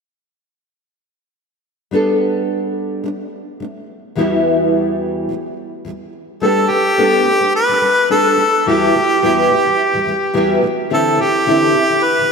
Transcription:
1.91 nylon-string guitar G3 B3 D4 A4
3.04 nylon-string guitar G3 D4
3.60 nylon-string guitar G3 D4
4.15 nylon-string guitar E2 E3 G3 B3 E4 F#4
5.29 nylon-string guitar E2 E3 G3
5.85 nylon-string guitar E2 E3 G3
6.41 nylon-string guitar G3 B3 D4 A4, harmonica A4
6.69 nylon-string guitar G3 D4, harmonica G4
6.98 nylon-string guitar G3 B3 D4 A4
7.25 nylon-string guitar G3 D4
7.40 nylon-string guitar G3 D4
7.56 harmonica B4
7.69 nylon-string guitar G3 D4
7.82 nylon-string guitar G3 D4
8.10 nylon-string guitar G3 B3 D4 A4, harmonica A4
8.37 nylon-string guitar G3 D4
8.66 nylon-string guitar E2 E3 G3 B3 E4 F#4, harmonica G4
8.94 nylon-string guitar E2 E3 G3
9.22 nylon-string guitar E2 E3 G3 B3 E4 F#4
9.50 nylon-string guitar E2 E3 G3
9.65 nylon-string guitar E2 E3 G3
9.93 nylon-string guitar E2 E3 G3
10.06 nylon-string guitar E2 E3 G3
10.33 nylon-string guitar E2 E3 G3 B3 E4 F#4
10.62 nylon-string guitar E2 E3 G3
10.90 nylon-string guitar D3 E3 C4 E4 G4, harmonica A4
11.18 nylon-string guitar D3 E3, harmonica G4
11.46 nylon-string guitar D3 E3 C4 E4 G4
11.75 nylon-string guitar D3 E3
11.90 nylon-string guitar D3 E3
12.04 harmonica B4
12.18 nylon-string guitar D3 E3

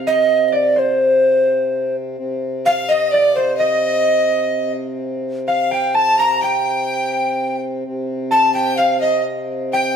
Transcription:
Already playing: harmonium C3, harp F5
0.07 harp D#5, recorder D#5
0.48 recorder D#5
0.52 harp D5, recorder D5
0.76 harp C5, recorder C5
2.18 harmonium C3
2.66 recorder F5, fiddle F5, harp F5
2.89 recorder D#5, fiddle D#5, harp D#5
3.11 fiddle D5, recorder D5, harp D5
3.35 recorder C5, fiddle C5, harp C5
3.57 recorder D#5, fiddle D#5, harp D#5
5.48 fiddle F5, harp F5, recorder F5
5.71 harp G5, recorder G5
5.94 harp A5, recorder A5, fiddle A5
6.18 fiddle A#5, harp A#5, recorder A#5
6.41 fiddle G5, harp G5, recorder G5
7.85 harmonium C3
8.31 harp A5, recorder A5, fiddle A5
8.54 recorder G5, harp G5, fiddle G5
8.77 recorder F5, fiddle F5, harp F5
9.01 fiddle D#5, recorder D#5, harp D#5
9.73 fiddle G5, harp G5, recorder G5

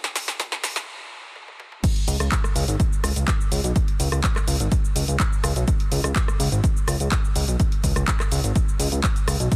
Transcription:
0.04 snare, closed hi-hat, shaker
0.16 snare, open hi-hat, shaker
0.28 snare, closed hi-hat, shaker
0.40 kick, snare, closed hi-hat, shaker
0.52 kick, snare, shaker
0.64 snare, open hi-hat, shaker
0.76 snare, closed hi-hat, shaker
1.36 high tom
1.48 high tom
1.60 mid tom
1.72 mid tom
1.84 kick, closed hi-hat, crash, shaker
1.96 closed hi-hat
2.08 analog synth bass C#2, open hi-hat, shaker
2.20 analog synth bass C#2, cross-stick, closed hi-hat, shaker
2.32 kick, clap, closed hi-hat, shaker
2.44 cross-stick, shaker
2.56 analog synth bass C#2, open hi-hat, shaker
2.68 analog synth bass G#1, closed hi-hat, shaker
2.80 kick, closed hi-hat, shaker
2.93 shaker
3.04 analog synth bass C#2, cross-stick, open hi-hat, shaker
3.16 analog synth bass C#2, closed hi-hat, shaker
3.28 kick, clap, closed hi-hat, shaker
3.41 shaker
3.52 analog synth bass C#2, open hi-hat, shaker
3.64 analog synth bass B1, closed hi-hat, shaker
3.76 kick, closed hi-hat, shaker
3.88 closed hi-hat
4.00 analog synth bass C#2, open hi-hat, shaker
4.12 analog synth bass C#2, cross-stick, closed hi-hat, shaker
4.24 kick, clap, closed hi-hat, shaker
4.36 cross-stick, clap, shaker
4.48 analog synth bass C#2, open hi-hat, shaker
4.60 analog synth bass G#1, closed hi-hat, shaker
4.72 kick, closed hi-hat, shaker
4.85 shaker
4.96 analog synth bass C#2, open hi-hat, shaker
5.08 analog synth bass C#2, closed hi-hat, shaker
5.20 kick, clap, closed hi-hat, shaker
5.33 shaker
5.44 analog synth bass C#2, cross-stick, open hi-hat, shaker
5.56 analog synth bass B1, closed hi-hat, shaker
5.68 kick, closed hi-hat, shaker
5.80 closed hi-hat
5.92 analog synth bass C#2, open hi-hat, shaker
6.04 analog synth bass C#2, cross-stick, closed hi-hat, shaker
6.16 kick, clap, closed hi-hat, shaker
6.28 cross-stick, shaker
6.40 analog synth bass C#2, open hi-hat, shaker
6.52 analog synth bass G#1, closed hi-hat, shaker
6.64 kick, closed hi-hat, shaker
6.77 shaker
6.88 analog synth bass C#2, cross-stick, open hi-hat, shaker
7.00 analog synth bass C#2, closed hi-hat, shaker
7.12 kick, clap, closed hi-hat, shaker
7.25 shaker
7.36 analog synth bass C#2, open hi-hat, shaker
7.48 analog synth bass B1, closed hi-hat, shaker
7.60 kick, closed hi-hat, shaker
7.72 closed hi-hat
7.84 analog synth bass C#2, kick, open hi-hat, shaker
7.96 analog synth bass C#2, cross-stick, closed hi-hat, shaker
8.08 kick, clap, closed hi-hat, shaker
8.20 cross-stick, clap, shaker
8.31 analog synth bass C#2, open hi-hat, shaker
8.44 analog synth bass G#1, closed hi-hat, shaker
8.56 kick, closed hi-hat, shaker
8.69 shaker
8.79 analog synth bass C#2, open hi-hat, shaker
8.92 analog synth bass C#2, closed hi-hat, shaker
9.04 kick, clap, closed hi-hat, shaker
9.16 closed hi-hat, shaker
9.28 analog synth bass C#2, cross-stick, open hi-hat, shaker
9.40 analog synth bass B1, closed hi-hat, shaker
9.52 kick, closed hi-hat, ride

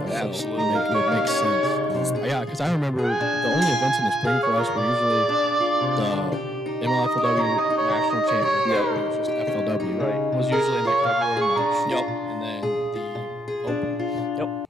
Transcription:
0.07 steel-string acoustic guitar D#3 G4
0.39 steel-string acoustic guitar D#4
0.58 steel-string acoustic guitar D#3, harmonica A#5
0.77 harmonica F5
0.91 steel-string acoustic guitar G4, harmonica C#5
1.09 steel-string acoustic guitar D#3 A#3, harmonica F5
1.27 steel-string acoustic guitar C#4, harmonica C#5
1.44 steel-string acoustic guitar D#4, harmonica C#5
1.63 steel-string acoustic guitar C#3
1.95 steel-string acoustic guitar C3
2.15 steel-string acoustic guitar A#2 G#4
2.47 steel-string acoustic guitar F4
2.67 steel-string acoustic guitar A#2
2.99 steel-string acoustic guitar G#4
3.05 harmonica G#5
3.20 steel-string acoustic guitar A#2 D4
3.51 steel-string acoustic guitar D4
3.62 steel-string acoustic guitar F4
3.71 steel-string acoustic guitar A#2
4.09 harmonica G#5
4.24 steel-string acoustic guitar A#2 G#4, harmonica F5
4.43 harmonica C#5
4.58 steel-string acoustic guitar F4, harmonica A#4
4.78 steel-string acoustic guitar A#2, harmonica D5
5.10 steel-string acoustic guitar G#4
5.28 steel-string acoustic guitar A#2 D4
5.60 steel-string acoustic guitar F4
5.81 steel-string acoustic guitar C3
6.12 steel-string acoustic guitar D3
6.32 steel-string acoustic guitar D#3 G4
6.66 steel-string acoustic guitar D#4
6.85 steel-string acoustic guitar D#3, harmonica A#5
7.06 harmonica D#5
7.18 steel-string acoustic guitar G4
7.24 harmonica C#5
7.37 steel-string acoustic guitar D#3 C#4
7.42 harmonica A#5
7.59 harmonica D#5
7.70 steel-string acoustic guitar D#4
7.78 harmonica C#5
7.89 steel-string acoustic guitar D#3
7.94 harmonica A#5
8.10 harmonica D#5
8.27 harmonica C#5
8.42 steel-string acoustic guitar D#3 G4, harmonica C#5
8.75 steel-string acoustic guitar D#4
8.96 steel-string acoustic guitar D#3
9.28 steel-string acoustic guitar G4
9.47 steel-string acoustic guitar D#3 C#4
9.80 steel-string acoustic guitar D#4
10.00 steel-string acoustic guitar C#3
10.32 steel-string acoustic guitar C3
10.52 steel-string acoustic guitar A#2 G#4, harmonica A#4
10.85 steel-string acoustic guitar F4, harmonica C#5
11.03 steel-string acoustic guitar A#2, harmonica F5
11.23 harmonica G#5
11.37 steel-string acoustic guitar G#4
11.42 harmonica C#6
11.57 steel-string acoustic guitar A#2 D4, harmonica A#5
11.90 steel-string acoustic guitar F4
12.08 steel-string acoustic guitar A#2
12.62 steel-string acoustic guitar A#2 G#4
12.96 steel-string acoustic guitar F4
13.15 steel-string acoustic guitar A#2
13.48 steel-string acoustic guitar G#4
13.67 steel-string acoustic guitar A#2 D4
13.99 steel-string acoustic guitar F4
14.18 steel-string acoustic guitar A#2

